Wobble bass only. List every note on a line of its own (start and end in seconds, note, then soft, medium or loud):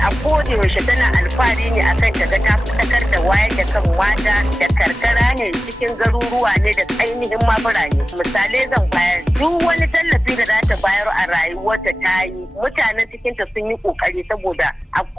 0.00 0.27 A1 loud
0.29 0.44 A1 loud
0.46 0.78 G1 loud
0.80 2.14 C2 medium
2.15 2.48 G1 loud
2.49 2.99 A1 medium
3.00 3.16 A1 medium
3.17 3.50 G1 loud
3.51 3.83 A1 loud
3.85 4.34 E1 loud
4.36 4.51 B1 loud
5.03 5.19 A1 loud
10.63 10.78 A1 loud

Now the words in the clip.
a koda yaushe tana alfahari ne akan ta ga ta faɗakar da wayar da kan mata da karkara ne cikin garuruwa ne da ainihin ma birane. Misalai zan bayar duk wani tallafi da za ta bayar a rayuwarta ta yi mutanen cikinta sun yi ƙoƙari saboda a